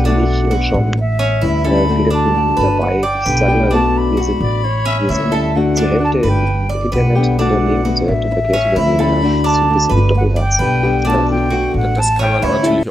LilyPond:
<<
  \new Staff \with { instrumentName = "Flute" } { \time 4/4 \key d \major \tempo 4 = 131 fis''2 e''4. b''8~ | b''8 a''4. fis''8 g''4. | a''8 b''2~ b''8 cis''8 e''8 | fis''4 a''8 g''4 r8 fis''4 |
fis''4. e''2 b''8~ | b''8 a''4 r8 fis''8 g''4. | a''8 g''4 fis''8 a''8 g''8 cis''8 e''8 | }
  \new Staff \with { instrumentName = "Trumpet" } { \time 4/4 \key d \major r1 | r1 | r4. d''8 cis''8 e''8 e''4 | r1 |
r1 | r1 | r1 | }
  \new Staff \with { instrumentName = "Cuban tres" } { \time 4/4 \key d \major d'4 fis'8 r4 cis'8 e'8 a'8~ | a'8 d'4 b'4 d''8 b'4 | d'4 fis'8 r4 cis'8 e'8 a'8 | r8 d'4 b'4 d''8 b'4 |
d'4 fis'8 r4 cis'8 e'8 a'8~ | a'8 d'4 b'4 d''8 b'4 | d'4 fis'8 r4 cis'8 e'8 a'8 | }
  \new Staff \with { instrumentName = "Nylon-string guitar" } { \time 4/4 \key d \major <b, d a b fis'>4 <d a b fis'>4 r4 <e g cis' e'>8 <g cis' e'>8 | <d a d' fis'>4 <d a d' fis'>4 r4 <d g b g'>8 <d g b g'>8 | <b, d a b fis'>4 <d a b fis'>4 r4 <e g cis' e'>8 <g cis' e'>8 | <d a d' fis'>4 <d a d' fis'>4 r4 <d g b g'>8 <d g b g'>8 |
<b, d a b fis'>4 <d a b fis'>4 r4 <e g cis' e'>8 <g cis' e'>8 | <d a d' fis'>4 <d a d' fis'>4 r4 <d g b g'>8 <d g b g'>8 | <b, d a b fis'>4 <d a b fis'>4 r4 <e g cis' e'>8 <g cis' e'>8 | }
  \new Staff \with { instrumentName = "Upright bass" } { \clef bass \time 4/4 \key d \major b,,4. a,,4. d,4~ | d,4. g,,4. b,,4~ | b,,4. a,,4. d,4~ | d,4. g,,4. b,,4~ |
b,,4. a,,4. d,4~ | d,4. g,,4. b,,4~ | b,,4. a,,4. d,4 | }
>>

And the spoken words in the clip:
und ich äh, schon äh, federführend mit dabei. Ich sage immer, wir sind, wir sind zur Hälfte ein Internetunternehmen und zur Hälfte ein Verkehrsunternehmen. Ja, so ein bisschen wie Doppelherz quasi. Das kann man natürlich